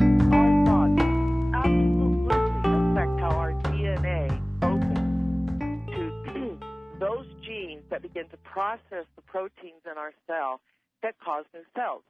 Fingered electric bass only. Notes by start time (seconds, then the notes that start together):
Already playing: B1
0.33 G1
0.99 B1
1.64 C2
2.31 A#1
2.97 C2
3.64 D2
4.30 G1
4.96 C2
5.62 A1
6.27 C#2
6.94 D2
7.60 C2
8.26 E2
8.92 C#2